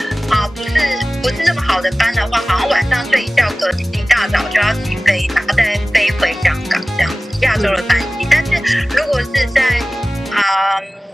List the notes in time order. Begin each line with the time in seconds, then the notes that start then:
Already playing: G#3 D#4 G#4 C5
0.00 snare, closed hi-hat, shaker
0.11 G#1, snare, closed hi-hat, ride
0.17 snare, closed hi-hat
0.23 snare, closed hi-hat, shaker
0.28 snare, closed hi-hat
0.33 A#1 A#3 F4 C#5, kick, closed hi-hat, shaker
0.46 shaker
0.56 A#3, closed hi-hat, ride
0.68 A#3, kick, shaker
0.79 G#4, snare, clap, closed hi-hat, shaker
0.91 G#4, shaker
1.01 A#1 C#4, closed hi-hat, ride
1.13 closed hi-hat, shaker
1.24 A#1 G#3, closed hi-hat, shaker
1.36 snare, shaker
1.47 A#2, closed hi-hat, ride
1.58 kick, shaker
1.69 snare, clap, closed hi-hat, shaker
1.81 shaker
1.92 C#2, closed hi-hat, ride
2.04 shaker
2.14 A#3 A#4, kick, closed hi-hat, shaker
2.26 shaker
2.37 A#3, snare, open hi-hat, ride
2.49 A#3, kick, shaker
2.59 G#4, snare, clap, closed hi-hat, shaker
2.71 G#4, snare, shaker
2.82 A#1 C#4, kick, closed hi-hat, ride
2.94 shaker
3.04 G#3, closed hi-hat, shaker
3.16 snare, shaker
3.27 A#2, closed hi-hat, ride
3.39 F1, snare, shaker
3.50 snare, clap, closed hi-hat, shaker
3.61 shaker
3.72 F2, closed hi-hat, ride
3.84 closed hi-hat, shaker
3.95 G#1 G#3 D#4 F#4 C5, kick, closed hi-hat, shaker
4.07 shaker
4.17 G#3, closed hi-hat, ride
4.29 G#3, kick, shaker
4.40 F#4, snare, clap, closed hi-hat, shaker
4.51 F#4, shaker
4.62 G#1 C4, closed hi-hat, ride
4.74 closed hi-hat, shaker
4.85 G#1 F#3, closed hi-hat, shaker
4.97 snare, shaker
5.07 G#2, closed hi-hat, ride
5.19 kick, shaker
5.30 snare, clap, closed hi-hat, shaker
5.42 shaker
5.52 C2, closed hi-hat, ride
5.64 shaker
5.75 G#3, kick, closed hi-hat, shaker
5.87 shaker
5.97 G#3, snare, open hi-hat, ride
6.09 G#3, kick, shaker
6.20 F#4, snare, clap, closed hi-hat, shaker
6.32 F#4, snare, shaker
6.42 G#1 C4, kick, closed hi-hat, ride
6.54 shaker
6.65 F#3, closed hi-hat, shaker
6.77 snare, shaker
6.87 G#2 G#4, closed hi-hat, ride
6.99 D#2 G#3, snare, shaker
7.10 snare, clap, closed hi-hat, shaker
7.22 shaker
7.33 G#1, closed hi-hat, ride
7.44 snare, shaker
7.55 A#1 A#3 F4 G#4 C#5, kick, closed hi-hat, shaker
7.67 shaker
7.78 A#3, closed hi-hat, ride
7.90 A#3, kick, shaker
8.00 G#4, snare, clap, closed hi-hat, shaker
8.12 G#4, shaker
8.23 A#1 C#4, closed hi-hat, ride
8.35 closed hi-hat, shaker
8.45 A#1 G#3, closed hi-hat, shaker
8.57 snare, shaker
8.68 A#2, closed hi-hat, ride
8.80 kick, shaker
8.91 snare, clap, closed hi-hat, shaker
9.02 shaker
9.13 C#2, closed hi-hat, ride
9.25 shaker
9.35 A#3 A#4, kick, closed hi-hat, shaker
9.47 shaker
9.58 A#3, snare, open hi-hat, ride
9.70 A#3, kick, shaker
9.81 G#4, snare, clap, closed hi-hat, shaker
9.92 G#4, snare, shaker
10.03 A#1 C#4, kick, closed hi-hat, ride
10.15 shaker
10.26 G#3, closed hi-hat, shaker
10.37 snare, shaker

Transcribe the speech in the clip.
啊、不是不是那么好的班的话，好像晚上睡一觉，隔天一大早就要起飞，然后再飞回香港这样子亚洲的班机。但是如果是在啊。